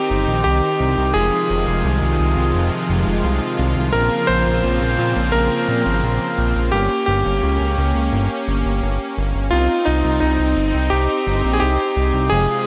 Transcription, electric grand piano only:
Already playing: G4
0.44 G4
1.14 G#4
3.93 A#4
4.27 C5
5.32 A#4
6.72 G4
7.06 G4
9.51 F4
9.85 D#4
10.20 D#4
10.90 G4
11.53 G#4
11.60 G4
12.30 G#4

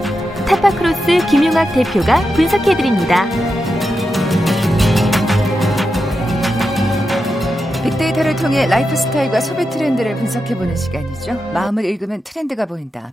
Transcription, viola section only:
Already playing: F3 G#3
2.01 G3 A#3
4.68 G#3 C4
5.42 G3
6.18 F3 A#3
6.92 G#3
7.65 E3 G3
11.11 F3 G#3

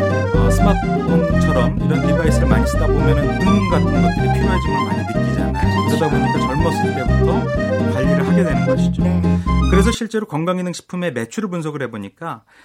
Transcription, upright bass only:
Already playing: G2
0.34 G1
0.83 D2
1.30 F1
1.77 C2
2.25 C2
2.73 G1
2.98 C2
3.21 A#1
3.45 G#1
3.69 G1
4.17 C2
4.65 G2
5.15 C2
5.62 G2
6.11 C2
6.58 G2
7.06 C2
7.54 G2
8.03 F2
8.50 C2
8.99 F2
9.46 C2

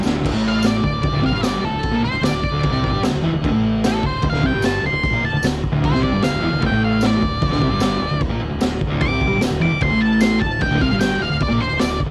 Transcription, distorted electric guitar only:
0.02 D2 D3
0.21 D2 D3
0.32 A2 A3
0.82 D2
1.02 D2
1.12 D2 D3
1.21 C3 C4
1.32 G2 G3
1.60 D2
1.70 D2
1.92 A#2 A#3
2.01 D2
2.12 D2
2.22 D2
2.52 D2 D3
2.71 C3 C4
2.91 G2 G3
3.03 D2
3.11 D2
3.23 E2 E3
3.32 D2
3.42 D2 D3
3.51 A2 A3
4.02 D2
4.22 D2
4.33 D2 D3
4.43 C3 C4
4.53 G2 G3
4.82 D2
4.93 D2
5.13 A#2 A#3
5.23 D2
5.33 D2
5.44 D2
5.72 D2 D3
5.93 C3 C4
6.12 G2 G3
6.23 D2
6.30 D2
6.40 E2 E3
6.50 D2
6.59 D2 D3
6.70 A2 A3
7.19 D2
7.42 D2
7.49 D2 D3
7.60 C3 C4
7.70 G2 G3
7.99 D2
8.10 D2
8.29 A#2 A#3
8.40 D2
8.50 D2
8.59 D2
8.87 D2 D3
9.09 C3 C4
9.27 G2 G3
9.39 D2
9.50 D2
9.60 E2 E3
9.71 D2
9.81 D2 D3
9.90 A2 A3
10.40 D2
10.59 D2
10.71 D2 D3
10.80 C3 C4
10.91 G2 G3
11.20 D2
11.30 D2
11.49 A#2 A#3
11.59 D2
11.68 D2
11.78 D2
12.06 D2

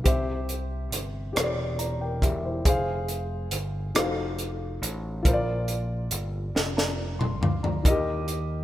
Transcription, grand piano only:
0.04 C3 G4 C5 E5
1.33 G4 C5 C#5
1.43 D5
1.79 D5 A#5
2.01 A#4 G5
2.23 G4 E5
2.46 E4 C5
2.65 G#4 C5
2.69 F5
3.95 D#4 F#4 A4 C5 F5
5.23 A#2 F4 A#4
5.27 C5
5.33 D5
6.77 D5 A#5
7.19 C6
7.41 F5 D6
7.63 D5 A#5
7.83 D#3 F4 A#4
7.88 G4 D#5

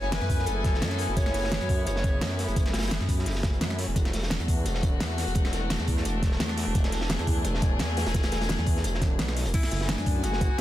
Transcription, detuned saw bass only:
Already playing: F#1
0.21 F#2
0.47 F#1
0.82 F#2
1.09 F#1
1.34 F#1
1.61 F#2
1.87 F#1
2.22 F#2
2.48 F#1
2.74 F#1
3.01 F#2
3.26 F#1
3.61 F#2
3.88 E1
4.13 E1
4.40 E2
4.66 E1
5.01 E2
5.27 E1
5.53 E1
5.80 E2
6.05 E1
6.40 E2
6.67 E1
6.92 E1
7.19 E2
7.45 E1
7.80 E2
8.06 E1
8.32 E1
8.59 E2
8.84 E1
9.19 B1
9.46 E1
9.72 F#1
9.98 F#2
10.24 F#1

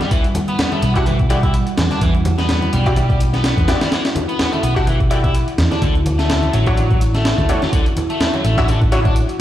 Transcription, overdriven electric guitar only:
0.01 G3
0.11 E3
0.49 B3
0.72 A3
0.82 B3
0.96 D4
1.06 E3
1.30 D3
1.43 E4
1.91 D4
2.01 E3
2.38 B3
2.73 G3
3.33 B3
3.81 G3
3.92 E3
4.29 B3
4.52 A3
4.63 B3
4.76 D4
4.87 E3
5.11 D3
5.24 E4
5.71 D4
5.82 D3
6.19 A3
6.54 F#3
7.15 A3
7.62 F#3
7.73 D3
8.10 A3
8.34 F#3
8.44 A3
8.58 C#4
8.68 D3
8.92 C#3
9.05 D4

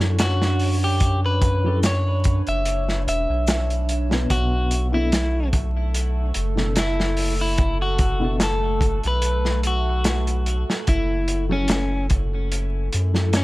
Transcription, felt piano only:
0.00 F#3 C#4 E4 A4
1.64 F#3 C#4 E4 A4
4.10 B2 B3 D4
4.14 B4
4.92 B2 B3 D4
4.96 A4
6.56 B2 B3 D4
6.60 A4
8.20 B2 B3 D4
8.24 A4
11.49 F#3 C#4 E4
11.53 A4
13.14 F#3 C#4 E4
13.18 A4

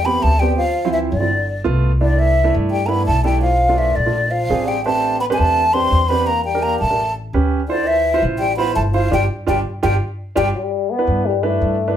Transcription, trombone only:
0.04 B3
0.20 A3
0.39 G3
0.56 F3
0.92 E3
1.10 D3
2.01 D3
2.18 E3
2.71 G3
2.86 A#3 B3
3.07 A3
3.24 G3
3.41 F3
3.77 E3
3.95 D3
4.30 F3
4.65 G3
4.83 A3
5.19 B3
5.32 G#3
5.38 A3
5.73 C4
6.09 B3
6.27 A#3
6.45 G3
6.63 A#3
6.80 A3
7.69 D3
7.87 E3
8.39 G3
8.57 B3
8.75 A3
8.92 F3
9.11 G3
9.48 G3
9.84 G3
10.36 G3
10.55 G3
10.90 B3
11.26 G3
11.44 A3

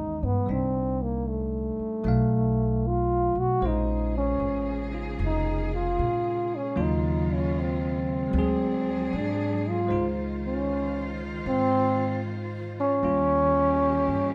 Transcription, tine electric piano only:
Already playing: E3 G#3 B3 C#4 D#4
0.46 A#2 G3 D4
0.51 D#4
2.04 F#3 A3 D#4
2.08 F5
3.61 G#3 C#4 C5
3.65 F4
4.92 C#4 D#4 F4
6.76 C#3 F#3 A#3 F4
8.28 F#3 G#3
8.35 C4 G#4
9.87 G#3 D#4 C5
9.92 F4
13.03 G3 A#3 C#4 F4

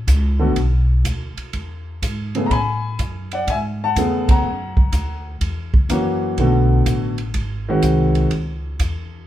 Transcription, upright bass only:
0.07 C#2
0.56 B1
1.04 D2
1.37 muted upright bass stroke
1.53 E2
2.02 G#2
2.51 A2
2.99 F#2
3.47 G#2
3.96 E2
4.43 F#2
4.92 D2
5.41 E2
5.89 F#2
6.38 B1
6.86 A1
7.34 G#1
7.82 C2
8.31 C#2
8.79 E2

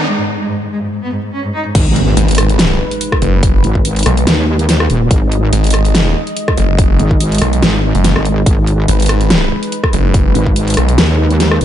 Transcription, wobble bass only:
1.75 G#1
3.64 G#1
4.27 D#2
4.90 D#1
5.11 G#1
7.00 G#1
7.62 G#1
8.16 G#1
8.46 G#1
10.35 G#1
10.98 D#2
11.61 D#1

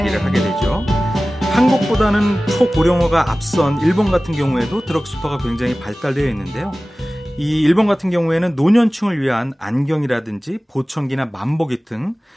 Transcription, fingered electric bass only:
Already playing: D2
0.21 F#2
0.62 D2
0.88 A2
1.15 D2
1.94 G1
2.35 A1
2.74 G1
3.01 G1
3.27 A1
3.54 G1
3.80 A1
4.07 G1
4.46 B1
4.86 G1
5.40 D2
6.20 C2
6.59 D2
6.99 C2
7.26 C2
7.52 D2
7.78 C2
8.05 D2
8.32 C2
8.71 E2
9.11 C2
9.38 G2
9.64 C2

